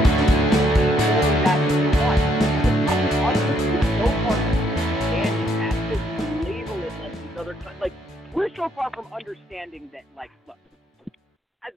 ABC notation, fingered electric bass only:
X:1
M:4/4
L:1/8
Q:1/4=127
K:Dlyd
V:1 name="Fingered electric bass" clef=bass
D,, D,, D,,2 A,, D,, D, D, | D,,2 D,, A,, F,, D,, A,, D,, | A,,, A,,, A,,,2 E,, A,,, A,, A,, | A,,,2 A,,, E,, C,, A,,, E,, A,,, |
D,, D,, D,,2 A,, D,, D, D, | D,,2 D,, A,, F,, D,, A,, D,, |]